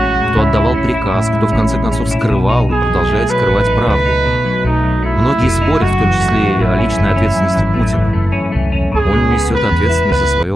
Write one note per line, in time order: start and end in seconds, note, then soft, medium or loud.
0.00 0.20 A1 medium
0.00 1.12 A2 medium
0.00 0.14 G#3 medium
0.00 0.35 C#4 medium
0.00 0.55 E4 medium
0.00 0.40 F#4 loud
0.16 1.32 G#3 medium
0.36 0.75 C#2 medium
0.36 0.73 C#4 medium
0.36 2.32 E4 medium
0.55 0.93 E4 medium
0.75 1.22 A1 medium
0.75 1.51 C#4 medium
0.94 2.10 E4 medium
1.13 2.30 A2 medium
1.33 1.70 G#3 medium
1.52 2.15 A1 medium
1.52 1.90 C#4 medium
1.72 2.38 G#3 medium
1.91 2.38 C#4 medium
2.11 2.38 E4 medium
2.30 3.24 B1 medium
2.30 2.68 B2 medium
2.49 3.65 D#4 medium
2.69 4.24 B2 medium
2.69 3.32 G#4 medium
2.89 3.28 F#3 medium
3.09 3.48 A3 medium
3.28 4.44 F#3 medium
3.28 3.87 B4 loud
3.47 3.78 A1 medium
3.47 3.86 A3 medium
3.67 4.04 D#4 medium
3.86 4.33 C#2 medium
3.86 4.64 A3 soft
3.86 4.62 B4 loud
4.06 5.23 D#4 medium
4.25 5.81 B2 medium
4.44 4.83 F#3 medium
4.64 5.26 B1 medium
4.64 5.02 A3 medium
4.64 5.01 D#4 medium
4.83 6.00 F#3 soft
5.02 5.41 A3 medium
5.02 5.83 E4 medium
5.41 5.73 F1 medium
5.41 6.20 A3 medium
5.61 5.89 D#4 medium
5.81 6.43 F#1 medium
5.81 7.34 F#2 medium
5.81 6.63 F#4 loud
6.00 6.39 E3 medium
6.20 6.58 A3 medium
6.40 7.54 E3 medium
6.59 6.90 A1 medium
6.59 6.96 A3 medium
6.59 8.55 E4 medium
6.78 7.16 C#4 medium
6.97 7.29 F#1 medium
6.97 7.73 A3 soft
7.16 8.32 C#4 medium
7.35 9.00 F#2 medium
7.55 7.72 G#1 medium
7.55 7.93 E3 medium
7.74 7.92 A1 medium
7.74 8.12 A3 medium
7.93 8.11 G#1 medium
7.93 9.11 E3 medium
8.13 8.30 F#1 medium
8.13 8.51 A3 medium
8.32 8.72 C#4 medium
8.52 8.85 C2 medium
8.52 9.00 A3 medium
8.72 9.33 C#4 medium
8.92 9.55 C#2 medium
8.92 10.43 C#3 medium
8.96 9.49 G#4 loud
9.12 9.49 G#3 medium
9.30 9.68 B3 medium
9.49 10.43 G#3 medium
9.54 10.07 B4 medium
9.69 10.02 E2 medium
9.69 10.07 B3 medium
9.89 10.43 E4 medium
10.08 10.43 C#2 medium
10.08 10.43 B3 medium
10.08 10.43 B4 loud